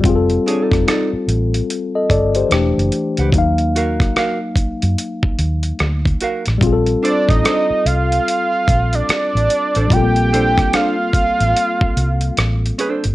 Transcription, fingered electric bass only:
X:1
M:4/4
L:1/16
Q:"Swing 16ths" 1/4=73
K:Bb
V:1 name="Fingered electric bass" clef=bass
F,,,2 z F,,, z2 A,,,2 z2 G,,,2 =E,,, ^F,,, z _D,, | E,,4 z3 _G,, z2 E,,2 D,,2 z A,,, | B,,,2 z A,,, z2 C,,2 z2 B,,,2 z A,,, z A,,, | B,,,4 z3 A,,, z2 C,,2 A,,,2 z G,,, |]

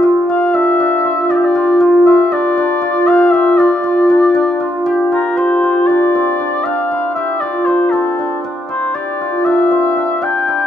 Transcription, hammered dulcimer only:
X:1
M:7/8
L:1/8
Q:1/4=118
K:Dm
V:1 name="Hammered dulcimer"
F F D D F G F | F F D D F G F | F F D D F G F | G F D C D D E |
G F D C D D E | G F D C D D E |]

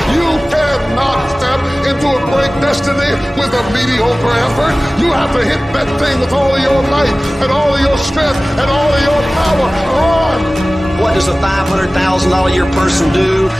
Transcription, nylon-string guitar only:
X:1
M:4/4
L:1/8
Q:1/4=109
K:C#mix
V:1 name="Nylon-string guitar" clef=bass
[C,E] C E, E C, G, E, A,, | [A,,E] C E, E A,, A, E, C, | [C,E] C E, E C, G, E, E | C, G, E, C C,2 E, D, |
D, A, F, D D,2 F, E | C, G, E, C C,2 E, E |]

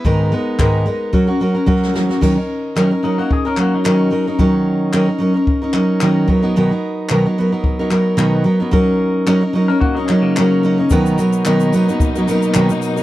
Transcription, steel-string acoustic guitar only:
X:1
M:4/4
L:1/16
Q:"Swing 16ths" 1/4=110
K:B
V:1 name="Steel-string acoustic guitar"
[G,,D,G,B,DA]2 [G,B,DA]2 [G,,D,G,B,DA]2 [G,B,DA]2 [F,CFA] [CFA] [F,CFA] [CFA] [F,CFA]2 [F,CFA] [CFA] | [D,F,CDA] [CDA]3 [D,F,CDA] [CDA] [F,CDA] [CDA]2 [CDA] [F,CDA]2 [D,F,CDA]2 [F,CDA] [CDA] | [D,F,CDA]4 [D,F,CDA] [CDA] [F,CDA] [CDA]2 [CDA] [F,CDA]2 [D,F,CDA]2 [F,B,DA] [F,B,DA] | [B,,D,F,B,DA] [F,B,DA]3 [B,,D,F,B,DA] [F,B,DA] [F,B,DA] [F,B,DA]2 [F,B,DA] [F,B,DA]2 [B,,D,F,B,DA]2 [F,B,DA] [F,B,DA] |
[F,CDA]4 [F,CDA] [CDA] [F,CDA] [CDA]2 [CDA] [F,CDA]2 [F,CDA]2 [F,CDA] [CDA] | [B,,D,F,B,DA]2 [F,B,DA]2 [B,,D,F,B,DA]2 [F,B,DA] [F,B,DA]2 [F,B,DA] [F,B,DA]2 [B,,D,F,B,DA] [F,B,DA]2 [B,DA] |]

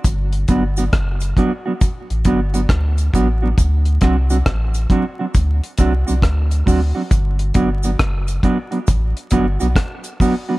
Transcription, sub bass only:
X:1
M:4/4
L:1/16
Q:"Swing 16ths" 1/4=68
K:G
V:1 name="Sub bass" clef=bass
G,,,2 G,,,2 F,,,2 z3 A,,, G,,,2 D,,2 A,,,2 | D,,2 C,,2 A,,,2 z2 D,, z C,, C,, D,,2 D,, z | G,,,2 G,,,2 F,,,2 z2 A,,, z G,,, B,,, z4 |]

